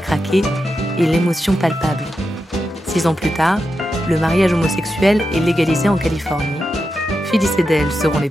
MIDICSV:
0, 0, Header, 1, 7, 480
1, 0, Start_track
1, 0, Key_signature, 0, "major"
1, 0, Tempo, 350467
1, 103, Time_signature, 4, 2, 24, 8
1, 11310, End_track
2, 0, Start_track
2, 0, Title_t, "Pedal steel guitar"
2, 0, Program_c, 0, 26
2, 618, Note_on_c, 0, 74, 80
2, 881, Note_off_c, 0, 74, 0
2, 887, Note_on_c, 0, 76, 85
2, 1333, Note_off_c, 0, 76, 0
2, 1378, Note_on_c, 0, 77, 82
2, 1544, Note_off_c, 0, 77, 0
2, 1561, Note_on_c, 0, 79, 85
2, 2282, Note_off_c, 0, 79, 0
2, 2330, Note_on_c, 0, 76, 87
2, 2775, Note_off_c, 0, 76, 0
2, 4437, Note_on_c, 0, 79, 81
2, 5160, Note_off_c, 0, 79, 0
2, 5199, Note_on_c, 0, 77, 89
2, 5375, Note_off_c, 0, 77, 0
2, 5408, Note_on_c, 0, 76, 80
2, 5844, Note_off_c, 0, 76, 0
2, 5873, Note_on_c, 0, 74, 80
2, 6316, Note_off_c, 0, 74, 0
2, 6354, Note_on_c, 0, 81, 96
2, 7078, Note_off_c, 0, 81, 0
2, 7115, Note_on_c, 0, 79, 93
2, 7293, Note_off_c, 0, 79, 0
2, 7320, Note_on_c, 0, 77, 80
2, 7760, Note_off_c, 0, 77, 0
2, 7805, Note_on_c, 0, 76, 79
2, 8242, Note_off_c, 0, 76, 0
2, 8576, Note_on_c, 0, 78, 83
2, 8744, Note_off_c, 0, 78, 0
2, 8767, Note_on_c, 0, 79, 92
2, 9050, Note_off_c, 0, 79, 0
2, 9057, Note_on_c, 0, 77, 91
2, 9224, Note_off_c, 0, 77, 0
2, 9250, Note_on_c, 0, 76, 75
2, 9532, Note_off_c, 0, 76, 0
2, 9532, Note_on_c, 0, 75, 78
2, 9702, Note_off_c, 0, 75, 0
2, 9733, Note_on_c, 0, 74, 85
2, 9999, Note_on_c, 0, 72, 86
2, 10013, Note_off_c, 0, 74, 0
2, 10174, Note_off_c, 0, 72, 0
2, 10198, Note_on_c, 0, 71, 75
2, 10484, Note_off_c, 0, 71, 0
2, 10489, Note_on_c, 0, 69, 81
2, 10659, Note_off_c, 0, 69, 0
2, 10675, Note_on_c, 0, 71, 70
2, 10963, Note_off_c, 0, 71, 0
2, 10970, Note_on_c, 0, 74, 91
2, 11140, Note_off_c, 0, 74, 0
2, 11163, Note_on_c, 0, 77, 96
2, 11310, Note_off_c, 0, 77, 0
2, 11310, End_track
3, 0, Start_track
3, 0, Title_t, "Upright piano"
3, 0, Program_c, 1, 0
3, 390, Note_on_c, 1, 55, 68
3, 393, Note_on_c, 1, 59, 63
3, 397, Note_on_c, 1, 62, 59
3, 402, Note_on_c, 1, 67, 67
3, 409, Note_on_c, 1, 71, 77
3, 557, Note_off_c, 1, 55, 0
3, 559, Note_off_c, 1, 59, 0
3, 561, Note_off_c, 1, 62, 0
3, 563, Note_off_c, 1, 67, 0
3, 567, Note_off_c, 1, 71, 0
3, 3448, Note_on_c, 1, 59, 57
3, 3451, Note_on_c, 1, 60, 53
3, 3462, Note_on_c, 1, 64, 52
3, 3464, Note_on_c, 1, 67, 56
3, 3470, Note_on_c, 1, 71, 61
3, 3729, Note_off_c, 1, 59, 0
3, 3731, Note_off_c, 1, 60, 0
3, 3736, Note_off_c, 1, 64, 0
3, 3738, Note_off_c, 1, 67, 0
3, 3740, Note_off_c, 1, 71, 0
3, 3924, Note_on_c, 1, 56, 66
3, 3928, Note_on_c, 1, 60, 59
3, 3936, Note_on_c, 1, 65, 58
3, 3938, Note_on_c, 1, 68, 58
3, 3945, Note_on_c, 1, 72, 71
3, 4207, Note_off_c, 1, 56, 0
3, 4209, Note_off_c, 1, 60, 0
3, 4213, Note_off_c, 1, 65, 0
3, 4215, Note_off_c, 1, 68, 0
3, 4218, Note_off_c, 1, 72, 0
3, 5184, Note_on_c, 1, 56, 62
3, 5194, Note_on_c, 1, 60, 59
3, 5197, Note_on_c, 1, 65, 64
3, 5203, Note_on_c, 1, 68, 63
3, 5208, Note_on_c, 1, 72, 76
3, 5355, Note_off_c, 1, 56, 0
3, 5360, Note_off_c, 1, 60, 0
3, 5362, Note_off_c, 1, 65, 0
3, 5365, Note_off_c, 1, 68, 0
3, 5368, Note_off_c, 1, 72, 0
3, 7107, Note_on_c, 1, 59, 63
3, 7113, Note_on_c, 1, 62, 62
3, 7114, Note_on_c, 1, 67, 61
3, 7127, Note_on_c, 1, 69, 60
3, 7129, Note_on_c, 1, 71, 74
3, 7277, Note_off_c, 1, 59, 0
3, 7280, Note_off_c, 1, 62, 0
3, 7281, Note_off_c, 1, 67, 0
3, 7287, Note_off_c, 1, 69, 0
3, 7288, Note_off_c, 1, 71, 0
3, 7767, Note_on_c, 1, 60, 71
3, 7772, Note_on_c, 1, 62, 68
3, 7780, Note_on_c, 1, 64, 65
3, 7784, Note_on_c, 1, 67, 64
3, 7789, Note_on_c, 1, 72, 82
3, 8049, Note_off_c, 1, 60, 0
3, 8051, Note_off_c, 1, 62, 0
3, 8055, Note_off_c, 1, 64, 0
3, 8057, Note_off_c, 1, 67, 0
3, 8060, Note_off_c, 1, 72, 0
3, 9033, Note_on_c, 1, 60, 67
3, 9035, Note_on_c, 1, 62, 59
3, 9043, Note_on_c, 1, 64, 64
3, 9045, Note_on_c, 1, 67, 64
3, 9054, Note_on_c, 1, 72, 72
3, 9199, Note_off_c, 1, 60, 0
3, 9201, Note_off_c, 1, 62, 0
3, 9205, Note_off_c, 1, 64, 0
3, 9206, Note_off_c, 1, 67, 0
3, 9210, Note_off_c, 1, 72, 0
3, 10948, Note_on_c, 1, 55, 68
3, 10951, Note_on_c, 1, 59, 63
3, 10957, Note_on_c, 1, 62, 69
3, 10964, Note_on_c, 1, 67, 67
3, 10971, Note_on_c, 1, 71, 81
3, 11117, Note_off_c, 1, 55, 0
3, 11118, Note_off_c, 1, 59, 0
3, 11121, Note_off_c, 1, 62, 0
3, 11124, Note_off_c, 1, 67, 0
3, 11128, Note_off_c, 1, 71, 0
3, 11310, End_track
4, 0, Start_track
4, 0, Title_t, "Steel-string acoustic guitar"
4, 0, Program_c, 2, 25
4, 103, Note_on_c, 2, 50, 59
4, 104, Note_on_c, 2, 55, 53
4, 111, Note_on_c, 2, 59, 57
4, 115, Note_on_c, 2, 67, 62
4, 116, Note_on_c, 2, 62, 62
4, 397, Note_off_c, 2, 50, 0
4, 397, Note_off_c, 2, 55, 0
4, 401, Note_off_c, 2, 59, 0
4, 403, Note_off_c, 2, 62, 0
4, 403, Note_off_c, 2, 67, 0
4, 586, Note_on_c, 2, 50, 79
4, 587, Note_on_c, 2, 55, 81
4, 596, Note_on_c, 2, 59, 76
4, 604, Note_on_c, 2, 62, 75
4, 604, Note_on_c, 2, 67, 73
4, 740, Note_off_c, 2, 50, 0
4, 741, Note_off_c, 2, 55, 0
4, 745, Note_off_c, 2, 59, 0
4, 749, Note_off_c, 2, 62, 0
4, 749, Note_off_c, 2, 67, 0
4, 1056, Note_on_c, 2, 50, 54
4, 1064, Note_on_c, 2, 55, 54
4, 1069, Note_on_c, 2, 59, 55
4, 1071, Note_on_c, 2, 62, 59
4, 1082, Note_on_c, 2, 67, 58
4, 1354, Note_off_c, 2, 50, 0
4, 1357, Note_off_c, 2, 55, 0
4, 1360, Note_off_c, 2, 59, 0
4, 1361, Note_off_c, 2, 62, 0
4, 1367, Note_off_c, 2, 67, 0
4, 1539, Note_on_c, 2, 50, 76
4, 1546, Note_on_c, 2, 55, 77
4, 1548, Note_on_c, 2, 59, 72
4, 1556, Note_on_c, 2, 62, 73
4, 1557, Note_on_c, 2, 67, 76
4, 1697, Note_off_c, 2, 50, 0
4, 1700, Note_off_c, 2, 55, 0
4, 1701, Note_off_c, 2, 59, 0
4, 1706, Note_off_c, 2, 62, 0
4, 1706, Note_off_c, 2, 67, 0
4, 2025, Note_on_c, 2, 48, 52
4, 2026, Note_on_c, 2, 55, 57
4, 2032, Note_on_c, 2, 59, 61
4, 2035, Note_on_c, 2, 64, 61
4, 2038, Note_on_c, 2, 67, 58
4, 2318, Note_off_c, 2, 48, 0
4, 2319, Note_off_c, 2, 55, 0
4, 2322, Note_off_c, 2, 59, 0
4, 2324, Note_off_c, 2, 64, 0
4, 2325, Note_off_c, 2, 67, 0
4, 2498, Note_on_c, 2, 48, 77
4, 2506, Note_on_c, 2, 55, 70
4, 2511, Note_on_c, 2, 59, 80
4, 2515, Note_on_c, 2, 64, 84
4, 2515, Note_on_c, 2, 67, 79
4, 2657, Note_off_c, 2, 48, 0
4, 2660, Note_off_c, 2, 55, 0
4, 2663, Note_off_c, 2, 59, 0
4, 2665, Note_off_c, 2, 64, 0
4, 2665, Note_off_c, 2, 67, 0
4, 2977, Note_on_c, 2, 48, 59
4, 2982, Note_on_c, 2, 55, 51
4, 2988, Note_on_c, 2, 59, 59
4, 2991, Note_on_c, 2, 64, 62
4, 2995, Note_on_c, 2, 67, 61
4, 3275, Note_off_c, 2, 48, 0
4, 3277, Note_off_c, 2, 55, 0
4, 3280, Note_off_c, 2, 59, 0
4, 3282, Note_off_c, 2, 64, 0
4, 3284, Note_off_c, 2, 67, 0
4, 3459, Note_on_c, 2, 48, 68
4, 3468, Note_on_c, 2, 55, 75
4, 3471, Note_on_c, 2, 59, 78
4, 3477, Note_on_c, 2, 64, 79
4, 3481, Note_on_c, 2, 67, 82
4, 3617, Note_off_c, 2, 48, 0
4, 3622, Note_off_c, 2, 55, 0
4, 3623, Note_off_c, 2, 59, 0
4, 3626, Note_off_c, 2, 64, 0
4, 3628, Note_off_c, 2, 67, 0
4, 3926, Note_on_c, 2, 53, 50
4, 3937, Note_on_c, 2, 60, 56
4, 3941, Note_on_c, 2, 65, 58
4, 3947, Note_on_c, 2, 68, 56
4, 4229, Note_off_c, 2, 53, 0
4, 4235, Note_off_c, 2, 60, 0
4, 4237, Note_off_c, 2, 65, 0
4, 4240, Note_off_c, 2, 68, 0
4, 4405, Note_on_c, 2, 53, 77
4, 4412, Note_on_c, 2, 60, 78
4, 4420, Note_on_c, 2, 65, 80
4, 4427, Note_on_c, 2, 68, 80
4, 4570, Note_off_c, 2, 53, 0
4, 4574, Note_off_c, 2, 60, 0
4, 4578, Note_off_c, 2, 65, 0
4, 4582, Note_off_c, 2, 68, 0
4, 4875, Note_on_c, 2, 53, 58
4, 4880, Note_on_c, 2, 60, 63
4, 4887, Note_on_c, 2, 65, 52
4, 4895, Note_on_c, 2, 68, 68
4, 5184, Note_off_c, 2, 53, 0
4, 5186, Note_off_c, 2, 60, 0
4, 5190, Note_off_c, 2, 65, 0
4, 5194, Note_off_c, 2, 68, 0
4, 5365, Note_on_c, 2, 53, 69
4, 5370, Note_on_c, 2, 60, 73
4, 5371, Note_on_c, 2, 65, 75
4, 5380, Note_on_c, 2, 68, 88
4, 5531, Note_off_c, 2, 53, 0
4, 5533, Note_off_c, 2, 60, 0
4, 5534, Note_off_c, 2, 65, 0
4, 5538, Note_off_c, 2, 68, 0
4, 5851, Note_on_c, 2, 55, 59
4, 5859, Note_on_c, 2, 59, 59
4, 5868, Note_on_c, 2, 62, 57
4, 5876, Note_on_c, 2, 69, 62
4, 6152, Note_off_c, 2, 55, 0
4, 6156, Note_off_c, 2, 59, 0
4, 6160, Note_off_c, 2, 62, 0
4, 6165, Note_off_c, 2, 69, 0
4, 6324, Note_on_c, 2, 55, 84
4, 6333, Note_on_c, 2, 59, 77
4, 6340, Note_on_c, 2, 62, 73
4, 6344, Note_on_c, 2, 69, 87
4, 6490, Note_off_c, 2, 55, 0
4, 6495, Note_off_c, 2, 59, 0
4, 6498, Note_off_c, 2, 62, 0
4, 6500, Note_off_c, 2, 69, 0
4, 6807, Note_on_c, 2, 55, 56
4, 6809, Note_on_c, 2, 59, 54
4, 6816, Note_on_c, 2, 62, 61
4, 6823, Note_on_c, 2, 69, 64
4, 7110, Note_off_c, 2, 55, 0
4, 7111, Note_off_c, 2, 59, 0
4, 7114, Note_off_c, 2, 62, 0
4, 7118, Note_off_c, 2, 69, 0
4, 7284, Note_on_c, 2, 55, 74
4, 7294, Note_on_c, 2, 59, 80
4, 7305, Note_on_c, 2, 62, 82
4, 7306, Note_on_c, 2, 69, 83
4, 7450, Note_off_c, 2, 55, 0
4, 7455, Note_off_c, 2, 59, 0
4, 7460, Note_off_c, 2, 62, 0
4, 7461, Note_off_c, 2, 69, 0
4, 7775, Note_on_c, 2, 48, 60
4, 7787, Note_on_c, 2, 52, 57
4, 7793, Note_on_c, 2, 62, 57
4, 7799, Note_on_c, 2, 67, 62
4, 8074, Note_off_c, 2, 48, 0
4, 8080, Note_off_c, 2, 52, 0
4, 8083, Note_off_c, 2, 62, 0
4, 8086, Note_off_c, 2, 67, 0
4, 8254, Note_on_c, 2, 48, 84
4, 8258, Note_on_c, 2, 52, 86
4, 8267, Note_on_c, 2, 62, 75
4, 8271, Note_on_c, 2, 67, 89
4, 8415, Note_off_c, 2, 48, 0
4, 8417, Note_off_c, 2, 52, 0
4, 8421, Note_off_c, 2, 62, 0
4, 8424, Note_off_c, 2, 67, 0
4, 8743, Note_on_c, 2, 48, 53
4, 8749, Note_on_c, 2, 52, 62
4, 8758, Note_on_c, 2, 62, 62
4, 8765, Note_on_c, 2, 67, 64
4, 9037, Note_off_c, 2, 48, 0
4, 9040, Note_off_c, 2, 52, 0
4, 9045, Note_off_c, 2, 62, 0
4, 9048, Note_off_c, 2, 67, 0
4, 9216, Note_on_c, 2, 48, 72
4, 9223, Note_on_c, 2, 52, 70
4, 9229, Note_on_c, 2, 62, 77
4, 9233, Note_on_c, 2, 67, 84
4, 9376, Note_off_c, 2, 48, 0
4, 9379, Note_off_c, 2, 52, 0
4, 9382, Note_off_c, 2, 62, 0
4, 9384, Note_off_c, 2, 67, 0
4, 9697, Note_on_c, 2, 50, 52
4, 9707, Note_on_c, 2, 55, 58
4, 9714, Note_on_c, 2, 59, 55
4, 9715, Note_on_c, 2, 62, 57
4, 9720, Note_on_c, 2, 67, 57
4, 9994, Note_off_c, 2, 50, 0
4, 9999, Note_off_c, 2, 55, 0
4, 10003, Note_off_c, 2, 59, 0
4, 10003, Note_off_c, 2, 62, 0
4, 10006, Note_off_c, 2, 67, 0
4, 10180, Note_on_c, 2, 50, 69
4, 10187, Note_on_c, 2, 55, 75
4, 10194, Note_on_c, 2, 59, 81
4, 10197, Note_on_c, 2, 62, 78
4, 10201, Note_on_c, 2, 67, 82
4, 10337, Note_off_c, 2, 50, 0
4, 10341, Note_off_c, 2, 55, 0
4, 10344, Note_off_c, 2, 59, 0
4, 10346, Note_off_c, 2, 62, 0
4, 10348, Note_off_c, 2, 67, 0
4, 10659, Note_on_c, 2, 50, 56
4, 10668, Note_on_c, 2, 55, 58
4, 10675, Note_on_c, 2, 59, 57
4, 10675, Note_on_c, 2, 62, 58
4, 10680, Note_on_c, 2, 67, 61
4, 10955, Note_off_c, 2, 50, 0
4, 10959, Note_off_c, 2, 55, 0
4, 10963, Note_off_c, 2, 59, 0
4, 10963, Note_off_c, 2, 62, 0
4, 10965, Note_off_c, 2, 67, 0
4, 11127, Note_on_c, 2, 50, 72
4, 11136, Note_on_c, 2, 55, 80
4, 11141, Note_on_c, 2, 59, 83
4, 11144, Note_on_c, 2, 62, 77
4, 11149, Note_on_c, 2, 67, 83
4, 11290, Note_off_c, 2, 50, 0
4, 11295, Note_off_c, 2, 55, 0
4, 11297, Note_off_c, 2, 59, 0
4, 11299, Note_off_c, 2, 62, 0
4, 11301, Note_off_c, 2, 67, 0
4, 11310, End_track
5, 0, Start_track
5, 0, Title_t, "Upright bass"
5, 0, Program_c, 3, 32
5, 104, Note_on_c, 3, 43, 84
5, 569, Note_off_c, 3, 43, 0
5, 585, Note_on_c, 3, 48, 89
5, 1050, Note_off_c, 3, 48, 0
5, 1058, Note_on_c, 3, 47, 81
5, 1527, Note_off_c, 3, 47, 0
5, 1538, Note_on_c, 3, 50, 80
5, 2007, Note_off_c, 3, 50, 0
5, 2021, Note_on_c, 3, 48, 75
5, 2488, Note_off_c, 3, 48, 0
5, 2500, Note_on_c, 3, 47, 89
5, 2784, Note_off_c, 3, 47, 0
5, 2980, Note_on_c, 3, 43, 82
5, 3264, Note_off_c, 3, 43, 0
5, 3461, Note_on_c, 3, 40, 85
5, 3928, Note_off_c, 3, 40, 0
5, 3937, Note_on_c, 3, 41, 76
5, 4407, Note_off_c, 3, 41, 0
5, 4417, Note_on_c, 3, 38, 82
5, 4887, Note_off_c, 3, 38, 0
5, 4897, Note_on_c, 3, 36, 78
5, 5183, Note_off_c, 3, 36, 0
5, 5376, Note_on_c, 3, 32, 87
5, 5846, Note_off_c, 3, 32, 0
5, 5854, Note_on_c, 3, 31, 81
5, 6325, Note_off_c, 3, 31, 0
5, 6336, Note_on_c, 3, 33, 91
5, 6806, Note_off_c, 3, 33, 0
5, 6819, Note_on_c, 3, 38, 90
5, 7288, Note_off_c, 3, 38, 0
5, 7298, Note_on_c, 3, 35, 92
5, 7767, Note_off_c, 3, 35, 0
5, 7777, Note_on_c, 3, 36, 85
5, 8246, Note_off_c, 3, 36, 0
5, 8259, Note_on_c, 3, 38, 91
5, 8727, Note_off_c, 3, 38, 0
5, 8741, Note_on_c, 3, 40, 79
5, 9209, Note_off_c, 3, 40, 0
5, 9219, Note_on_c, 3, 41, 85
5, 9687, Note_off_c, 3, 41, 0
5, 9700, Note_on_c, 3, 43, 79
5, 10167, Note_off_c, 3, 43, 0
5, 10181, Note_on_c, 3, 40, 92
5, 10648, Note_off_c, 3, 40, 0
5, 10659, Note_on_c, 3, 38, 85
5, 11127, Note_off_c, 3, 38, 0
5, 11136, Note_on_c, 3, 35, 85
5, 11310, Note_off_c, 3, 35, 0
5, 11310, End_track
6, 0, Start_track
6, 0, Title_t, "Muted upright bass strokes"
6, 2801, Note_on_c, 9, 29, 38
6, 2938, Note_off_c, 9, 29, 0
6, 3280, Note_on_c, 9, 29, 42
6, 3417, Note_off_c, 9, 29, 0
6, 5201, Note_on_c, 9, 29, 43
6, 5338, Note_off_c, 9, 29, 0
6, 11310, End_track
7, 0, Start_track
7, 0, Title_t, "Drums"
7, 102, Note_on_c, 9, 25, 43
7, 102, Note_on_c, 9, 38, 47
7, 103, Note_on_c, 9, 36, 28
7, 239, Note_off_c, 9, 38, 0
7, 240, Note_off_c, 9, 36, 0
7, 582, Note_on_c, 9, 36, 26
7, 582, Note_on_c, 9, 38, 61
7, 582, Note_on_c, 9, 44, 55
7, 719, Note_off_c, 9, 36, 0
7, 719, Note_off_c, 9, 38, 0
7, 719, Note_off_c, 9, 44, 0
7, 884, Note_on_c, 9, 38, 45
7, 1021, Note_off_c, 9, 38, 0
7, 1059, Note_off_c, 9, 25, 0
7, 1059, Note_on_c, 9, 25, 50
7, 1059, Note_on_c, 9, 38, 43
7, 1061, Note_on_c, 9, 36, 19
7, 1196, Note_off_c, 9, 38, 0
7, 1198, Note_off_c, 9, 36, 0
7, 1540, Note_on_c, 9, 38, 60
7, 1540, Note_on_c, 9, 44, 56
7, 1541, Note_on_c, 9, 36, 25
7, 1677, Note_off_c, 9, 36, 0
7, 1677, Note_off_c, 9, 38, 0
7, 1677, Note_off_c, 9, 44, 0
7, 2021, Note_on_c, 9, 36, 29
7, 2022, Note_off_c, 9, 25, 0
7, 2022, Note_on_c, 9, 25, 50
7, 2022, Note_on_c, 9, 38, 43
7, 2158, Note_off_c, 9, 36, 0
7, 2159, Note_off_c, 9, 38, 0
7, 2498, Note_on_c, 9, 38, 60
7, 2498, Note_on_c, 9, 44, 60
7, 2500, Note_on_c, 9, 36, 29
7, 2635, Note_off_c, 9, 38, 0
7, 2635, Note_off_c, 9, 44, 0
7, 2637, Note_off_c, 9, 36, 0
7, 2804, Note_on_c, 9, 38, 42
7, 2941, Note_off_c, 9, 38, 0
7, 2979, Note_on_c, 9, 36, 20
7, 2981, Note_off_c, 9, 25, 0
7, 2981, Note_on_c, 9, 25, 45
7, 2981, Note_on_c, 9, 38, 46
7, 3116, Note_off_c, 9, 36, 0
7, 3118, Note_off_c, 9, 38, 0
7, 3459, Note_on_c, 9, 36, 25
7, 3462, Note_on_c, 9, 38, 63
7, 3462, Note_on_c, 9, 44, 62
7, 3596, Note_off_c, 9, 36, 0
7, 3599, Note_off_c, 9, 38, 0
7, 3599, Note_off_c, 9, 44, 0
7, 3764, Note_on_c, 9, 38, 39
7, 3901, Note_off_c, 9, 38, 0
7, 3938, Note_on_c, 9, 36, 27
7, 3939, Note_off_c, 9, 25, 0
7, 3939, Note_on_c, 9, 25, 55
7, 3939, Note_on_c, 9, 38, 47
7, 4075, Note_off_c, 9, 36, 0
7, 4076, Note_off_c, 9, 38, 0
7, 4417, Note_on_c, 9, 36, 19
7, 4421, Note_on_c, 9, 38, 61
7, 4421, Note_on_c, 9, 44, 54
7, 4554, Note_off_c, 9, 36, 0
7, 4558, Note_off_c, 9, 38, 0
7, 4558, Note_off_c, 9, 44, 0
7, 4719, Note_on_c, 9, 38, 41
7, 4856, Note_off_c, 9, 38, 0
7, 4896, Note_on_c, 9, 36, 22
7, 4900, Note_off_c, 9, 25, 0
7, 4900, Note_on_c, 9, 25, 53
7, 4900, Note_on_c, 9, 38, 47
7, 5033, Note_off_c, 9, 36, 0
7, 5037, Note_off_c, 9, 38, 0
7, 5376, Note_on_c, 9, 36, 25
7, 5376, Note_on_c, 9, 38, 59
7, 5376, Note_on_c, 9, 44, 64
7, 5513, Note_off_c, 9, 36, 0
7, 5513, Note_off_c, 9, 38, 0
7, 5513, Note_off_c, 9, 44, 0
7, 5682, Note_on_c, 9, 38, 41
7, 5819, Note_off_c, 9, 38, 0
7, 5855, Note_on_c, 9, 36, 28
7, 5856, Note_off_c, 9, 25, 0
7, 5856, Note_on_c, 9, 25, 52
7, 5856, Note_on_c, 9, 38, 46
7, 5992, Note_off_c, 9, 36, 0
7, 5993, Note_off_c, 9, 38, 0
7, 6336, Note_on_c, 9, 36, 28
7, 6337, Note_on_c, 9, 38, 64
7, 6337, Note_on_c, 9, 44, 55
7, 6473, Note_off_c, 9, 36, 0
7, 6474, Note_off_c, 9, 38, 0
7, 6474, Note_off_c, 9, 44, 0
7, 6644, Note_on_c, 9, 38, 42
7, 6781, Note_off_c, 9, 38, 0
7, 6818, Note_on_c, 9, 36, 23
7, 6823, Note_off_c, 9, 25, 0
7, 6823, Note_on_c, 9, 25, 47
7, 6823, Note_on_c, 9, 38, 43
7, 6955, Note_off_c, 9, 36, 0
7, 6960, Note_off_c, 9, 38, 0
7, 7298, Note_on_c, 9, 36, 25
7, 7299, Note_on_c, 9, 38, 63
7, 7299, Note_on_c, 9, 44, 57
7, 7435, Note_off_c, 9, 36, 0
7, 7436, Note_off_c, 9, 38, 0
7, 7436, Note_off_c, 9, 44, 0
7, 7603, Note_on_c, 9, 38, 40
7, 7740, Note_off_c, 9, 38, 0
7, 7780, Note_off_c, 9, 25, 0
7, 7780, Note_on_c, 9, 25, 50
7, 7780, Note_on_c, 9, 36, 20
7, 7780, Note_on_c, 9, 38, 46
7, 7917, Note_off_c, 9, 36, 0
7, 7917, Note_off_c, 9, 38, 0
7, 8261, Note_on_c, 9, 36, 25
7, 8261, Note_on_c, 9, 38, 62
7, 8261, Note_on_c, 9, 44, 61
7, 8398, Note_off_c, 9, 36, 0
7, 8398, Note_off_c, 9, 38, 0
7, 8398, Note_off_c, 9, 44, 0
7, 8565, Note_on_c, 9, 38, 41
7, 8702, Note_off_c, 9, 38, 0
7, 8741, Note_off_c, 9, 25, 0
7, 8741, Note_on_c, 9, 25, 43
7, 8741, Note_on_c, 9, 36, 25
7, 8741, Note_on_c, 9, 38, 45
7, 8878, Note_off_c, 9, 36, 0
7, 8878, Note_off_c, 9, 38, 0
7, 9220, Note_on_c, 9, 36, 26
7, 9220, Note_on_c, 9, 38, 66
7, 9220, Note_on_c, 9, 44, 51
7, 9357, Note_off_c, 9, 36, 0
7, 9357, Note_off_c, 9, 38, 0
7, 9357, Note_off_c, 9, 44, 0
7, 9523, Note_on_c, 9, 38, 42
7, 9660, Note_off_c, 9, 38, 0
7, 9700, Note_off_c, 9, 25, 0
7, 9700, Note_on_c, 9, 25, 46
7, 9700, Note_on_c, 9, 38, 43
7, 9701, Note_on_c, 9, 36, 27
7, 9837, Note_off_c, 9, 38, 0
7, 9838, Note_off_c, 9, 36, 0
7, 10181, Note_on_c, 9, 36, 18
7, 10183, Note_on_c, 9, 38, 64
7, 10183, Note_on_c, 9, 44, 62
7, 10317, Note_off_c, 9, 36, 0
7, 10320, Note_off_c, 9, 38, 0
7, 10320, Note_off_c, 9, 44, 0
7, 10659, Note_on_c, 9, 36, 23
7, 10663, Note_off_c, 9, 25, 0
7, 10663, Note_on_c, 9, 25, 46
7, 10663, Note_on_c, 9, 38, 41
7, 10796, Note_off_c, 9, 36, 0
7, 10800, Note_off_c, 9, 38, 0
7, 11137, Note_on_c, 9, 36, 27
7, 11138, Note_on_c, 9, 38, 58
7, 11138, Note_on_c, 9, 44, 54
7, 11274, Note_off_c, 9, 36, 0
7, 11275, Note_off_c, 9, 38, 0
7, 11275, Note_off_c, 9, 44, 0
7, 11310, Note_off_c, 9, 25, 0
7, 11310, End_track
0, 0, End_of_file